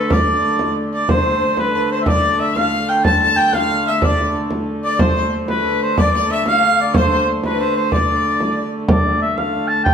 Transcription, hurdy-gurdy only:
0, 0, Header, 1, 2, 480
1, 0, Start_track
1, 0, Tempo, 325027
1, 151, Time_signature, 6, 3, 24, 8
1, 14678, End_track
2, 0, Start_track
2, 0, Title_t, "Hurdy-gurdy"
2, 0, Program_c, 0, 110
2, 0, Note_on_c, 0, 50, 63
2, 0, Note_on_c, 0, 57, 68
2, 1605, Note_off_c, 0, 50, 0
2, 1605, Note_on_c, 0, 50, 70
2, 1610, Note_off_c, 0, 57, 0
2, 1610, Note_on_c, 0, 57, 66
2, 7380, Note_off_c, 0, 50, 0
2, 7380, Note_on_c, 0, 50, 67
2, 7384, Note_off_c, 0, 57, 0
2, 7384, Note_on_c, 0, 57, 67
2, 13127, Note_off_c, 0, 57, 0
2, 13127, Note_on_c, 0, 57, 67
2, 13129, Note_off_c, 0, 50, 0
2, 13129, Note_on_c, 0, 50, 63
2, 14678, Note_off_c, 0, 50, 0
2, 14678, Note_off_c, 0, 57, 0
2, 14678, End_track
0, 0, End_of_file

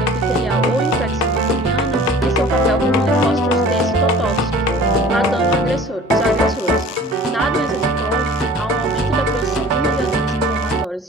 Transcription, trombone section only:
0, 0, Header, 1, 2, 480
1, 0, Start_track
1, 0, Key_signature, 1, "major"
1, 0, Tempo, 287632
1, 112, Time_signature, 4, 2, 24, 8
1, 18096, End_track
2, 0, Start_track
2, 0, Title_t, "Trombone section"
2, 0, Program_c, 0, 61
2, 3971, Note_on_c, 0, 59, 90
2, 3977, Note_on_c, 0, 55, 66
2, 4075, Note_off_c, 0, 59, 0
2, 4080, Note_off_c, 0, 55, 0
2, 4215, Note_on_c, 0, 60, 98
2, 4232, Note_on_c, 0, 57, 73
2, 4651, Note_off_c, 0, 60, 0
2, 4661, Note_off_c, 0, 57, 0
2, 4679, Note_on_c, 0, 60, 102
2, 4710, Note_on_c, 0, 57, 81
2, 5123, Note_off_c, 0, 60, 0
2, 5139, Note_off_c, 0, 57, 0
2, 5139, Note_on_c, 0, 62, 104
2, 5171, Note_on_c, 0, 59, 84
2, 5592, Note_off_c, 0, 62, 0
2, 5609, Note_off_c, 0, 59, 0
2, 5632, Note_on_c, 0, 59, 103
2, 5673, Note_on_c, 0, 55, 76
2, 6079, Note_off_c, 0, 59, 0
2, 6091, Note_on_c, 0, 57, 89
2, 6101, Note_off_c, 0, 55, 0
2, 6122, Note_on_c, 0, 53, 71
2, 6566, Note_off_c, 0, 57, 0
2, 6586, Note_on_c, 0, 57, 80
2, 6594, Note_off_c, 0, 53, 0
2, 6614, Note_on_c, 0, 53, 60
2, 7035, Note_off_c, 0, 57, 0
2, 7050, Note_off_c, 0, 53, 0
2, 7799, Note_on_c, 0, 50, 68
2, 7800, Note_on_c, 0, 53, 84
2, 8019, Note_off_c, 0, 50, 0
2, 8020, Note_off_c, 0, 53, 0
2, 8038, Note_on_c, 0, 55, 98
2, 8058, Note_on_c, 0, 52, 77
2, 8506, Note_off_c, 0, 55, 0
2, 8521, Note_off_c, 0, 52, 0
2, 8526, Note_on_c, 0, 55, 94
2, 8541, Note_on_c, 0, 52, 78
2, 8966, Note_off_c, 0, 55, 0
2, 8974, Note_off_c, 0, 52, 0
2, 8994, Note_on_c, 0, 53, 94
2, 9000, Note_on_c, 0, 50, 70
2, 9662, Note_off_c, 0, 53, 0
2, 9665, Note_off_c, 0, 50, 0
2, 10187, Note_on_c, 0, 55, 96
2, 10197, Note_on_c, 0, 57, 95
2, 10199, Note_on_c, 0, 52, 90
2, 10303, Note_off_c, 0, 55, 0
2, 10311, Note_off_c, 0, 57, 0
2, 10312, Note_off_c, 0, 52, 0
2, 10430, Note_on_c, 0, 55, 95
2, 10437, Note_on_c, 0, 57, 96
2, 10438, Note_on_c, 0, 52, 97
2, 10545, Note_off_c, 0, 55, 0
2, 10550, Note_off_c, 0, 57, 0
2, 10551, Note_off_c, 0, 52, 0
2, 10684, Note_on_c, 0, 50, 102
2, 10685, Note_on_c, 0, 57, 101
2, 10687, Note_on_c, 0, 54, 97
2, 10795, Note_off_c, 0, 50, 0
2, 10796, Note_off_c, 0, 57, 0
2, 10797, Note_off_c, 0, 54, 0
2, 11164, Note_on_c, 0, 50, 88
2, 11168, Note_on_c, 0, 54, 91
2, 11176, Note_on_c, 0, 57, 93
2, 11275, Note_off_c, 0, 50, 0
2, 11278, Note_off_c, 0, 54, 0
2, 11283, Note_off_c, 0, 57, 0
2, 18096, End_track
0, 0, End_of_file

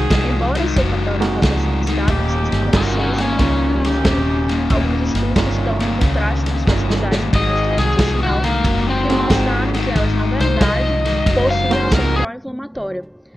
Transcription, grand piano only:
0, 0, Header, 1, 2, 480
1, 0, Start_track
1, 0, Tempo, 655738
1, 1522, Time_signature, 4, 2, 24, 8
1, 8966, End_track
2, 0, Start_track
2, 0, Title_t, "Grand piano"
2, 0, Program_c, 0, 0
2, 880, Note_on_c, 0, 56, 75
2, 881, Note_on_c, 0, 58, 68
2, 883, Note_on_c, 0, 63, 66
2, 883, Note_on_c, 0, 66, 84
2, 884, Note_on_c, 0, 60, 70
2, 1488, Note_off_c, 0, 56, 0
2, 1489, Note_off_c, 0, 58, 0
2, 1490, Note_off_c, 0, 60, 0
2, 1490, Note_off_c, 0, 63, 0
2, 1490, Note_off_c, 0, 66, 0
2, 1997, Note_on_c, 0, 58, 60
2, 1998, Note_on_c, 0, 55, 66
2, 2001, Note_on_c, 0, 63, 61
2, 2003, Note_on_c, 0, 61, 62
2, 2003, Note_on_c, 0, 65, 70
2, 2465, Note_off_c, 0, 58, 0
2, 2466, Note_off_c, 0, 55, 0
2, 2467, Note_off_c, 0, 63, 0
2, 2468, Note_off_c, 0, 61, 0
2, 2469, Note_off_c, 0, 65, 0
2, 2482, Note_on_c, 0, 61, 62
2, 2483, Note_on_c, 0, 55, 65
2, 2486, Note_on_c, 0, 58, 65
2, 2487, Note_on_c, 0, 63, 62
2, 2490, Note_on_c, 0, 65, 73
2, 2776, Note_off_c, 0, 61, 0
2, 2777, Note_off_c, 0, 55, 0
2, 2778, Note_off_c, 0, 58, 0
2, 2779, Note_off_c, 0, 63, 0
2, 2781, Note_off_c, 0, 65, 0
2, 3921, Note_on_c, 0, 55, 65
2, 3927, Note_on_c, 0, 58, 66
2, 3928, Note_on_c, 0, 65, 76
2, 3930, Note_on_c, 0, 61, 61
2, 3930, Note_on_c, 0, 63, 60
2, 4664, Note_off_c, 0, 55, 0
2, 4667, Note_off_c, 0, 58, 0
2, 4668, Note_off_c, 0, 61, 0
2, 4668, Note_off_c, 0, 63, 0
2, 4668, Note_off_c, 0, 65, 0
2, 4889, Note_on_c, 0, 58, 53
2, 4891, Note_on_c, 0, 55, 54
2, 4892, Note_on_c, 0, 61, 55
2, 4892, Note_on_c, 0, 65, 57
2, 4894, Note_on_c, 0, 63, 51
2, 5180, Note_off_c, 0, 58, 0
2, 5181, Note_off_c, 0, 55, 0
2, 5182, Note_off_c, 0, 61, 0
2, 5182, Note_off_c, 0, 63, 0
2, 5182, Note_off_c, 0, 65, 0
2, 6655, Note_on_c, 0, 58, 62
2, 6656, Note_on_c, 0, 56, 69
2, 6659, Note_on_c, 0, 60, 62
2, 6659, Note_on_c, 0, 63, 63
2, 6662, Note_on_c, 0, 66, 77
2, 7254, Note_off_c, 0, 58, 0
2, 7255, Note_off_c, 0, 56, 0
2, 7256, Note_off_c, 0, 60, 0
2, 7256, Note_off_c, 0, 63, 0
2, 7258, Note_off_c, 0, 66, 0
2, 8565, Note_on_c, 0, 58, 68
2, 8568, Note_on_c, 0, 56, 74
2, 8569, Note_on_c, 0, 60, 71
2, 8569, Note_on_c, 0, 66, 85
2, 8570, Note_on_c, 0, 63, 69
2, 8966, Note_off_c, 0, 56, 0
2, 8966, Note_off_c, 0, 58, 0
2, 8966, Note_off_c, 0, 60, 0
2, 8966, Note_off_c, 0, 63, 0
2, 8966, Note_off_c, 0, 66, 0
2, 8966, End_track
0, 0, End_of_file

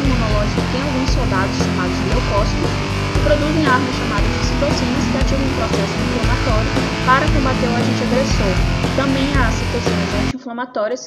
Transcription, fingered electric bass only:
0, 0, Header, 1, 2, 480
1, 0, Start_track
1, 0, Tempo, 516351
1, 33, Time_signature, 4, 2, 24, 8
1, 9585, End_track
2, 0, Start_track
2, 0, Title_t, "Fingered electric bass"
2, 0, Program_c, 0, 33
2, 39, Note_on_c, 0, 29, 89
2, 203, Note_off_c, 0, 29, 0
2, 282, Note_on_c, 0, 29, 86
2, 446, Note_off_c, 0, 29, 0
2, 508, Note_on_c, 0, 29, 86
2, 676, Note_off_c, 0, 29, 0
2, 749, Note_on_c, 0, 29, 73
2, 918, Note_off_c, 0, 29, 0
2, 1002, Note_on_c, 0, 29, 86
2, 1166, Note_off_c, 0, 29, 0
2, 1221, Note_on_c, 0, 29, 74
2, 1392, Note_off_c, 0, 29, 0
2, 1475, Note_on_c, 0, 41, 90
2, 1642, Note_off_c, 0, 41, 0
2, 1709, Note_on_c, 0, 29, 84
2, 1878, Note_off_c, 0, 29, 0
2, 1969, Note_on_c, 0, 31, 91
2, 2131, Note_off_c, 0, 31, 0
2, 2203, Note_on_c, 0, 31, 81
2, 2368, Note_off_c, 0, 31, 0
2, 2437, Note_on_c, 0, 31, 82
2, 2604, Note_off_c, 0, 31, 0
2, 2674, Note_on_c, 0, 31, 68
2, 2842, Note_off_c, 0, 31, 0
2, 2925, Note_on_c, 0, 31, 89
2, 3089, Note_off_c, 0, 31, 0
2, 3162, Note_on_c, 0, 31, 82
2, 3327, Note_off_c, 0, 31, 0
2, 3394, Note_on_c, 0, 43, 92
2, 3562, Note_off_c, 0, 43, 0
2, 3640, Note_on_c, 0, 31, 78
2, 3806, Note_off_c, 0, 31, 0
2, 3886, Note_on_c, 0, 28, 81
2, 4050, Note_off_c, 0, 28, 0
2, 4117, Note_on_c, 0, 28, 78
2, 4284, Note_off_c, 0, 28, 0
2, 4350, Note_on_c, 0, 28, 91
2, 4520, Note_off_c, 0, 28, 0
2, 4594, Note_on_c, 0, 28, 77
2, 4762, Note_off_c, 0, 28, 0
2, 4840, Note_on_c, 0, 28, 88
2, 5006, Note_off_c, 0, 28, 0
2, 5070, Note_on_c, 0, 28, 82
2, 5240, Note_off_c, 0, 28, 0
2, 5303, Note_on_c, 0, 40, 88
2, 5475, Note_off_c, 0, 40, 0
2, 5547, Note_on_c, 0, 31, 84
2, 5718, Note_off_c, 0, 31, 0
2, 5796, Note_on_c, 0, 33, 88
2, 5963, Note_off_c, 0, 33, 0
2, 6034, Note_on_c, 0, 33, 86
2, 6202, Note_off_c, 0, 33, 0
2, 6255, Note_on_c, 0, 33, 87
2, 6430, Note_off_c, 0, 33, 0
2, 6500, Note_on_c, 0, 33, 83
2, 6672, Note_off_c, 0, 33, 0
2, 6762, Note_on_c, 0, 33, 84
2, 6927, Note_off_c, 0, 33, 0
2, 6992, Note_on_c, 0, 33, 75
2, 7160, Note_off_c, 0, 33, 0
2, 7232, Note_on_c, 0, 45, 95
2, 7400, Note_off_c, 0, 45, 0
2, 7474, Note_on_c, 0, 33, 84
2, 7641, Note_off_c, 0, 33, 0
2, 7720, Note_on_c, 0, 29, 97
2, 7885, Note_off_c, 0, 29, 0
2, 7966, Note_on_c, 0, 29, 86
2, 8128, Note_off_c, 0, 29, 0
2, 8193, Note_on_c, 0, 29, 82
2, 8360, Note_off_c, 0, 29, 0
2, 8433, Note_on_c, 0, 29, 89
2, 8599, Note_off_c, 0, 29, 0
2, 8682, Note_on_c, 0, 29, 88
2, 8845, Note_off_c, 0, 29, 0
2, 8916, Note_on_c, 0, 29, 78
2, 9081, Note_off_c, 0, 29, 0
2, 9170, Note_on_c, 0, 41, 88
2, 9330, Note_off_c, 0, 41, 0
2, 9407, Note_on_c, 0, 29, 93
2, 9568, Note_off_c, 0, 29, 0
2, 9585, End_track
0, 0, End_of_file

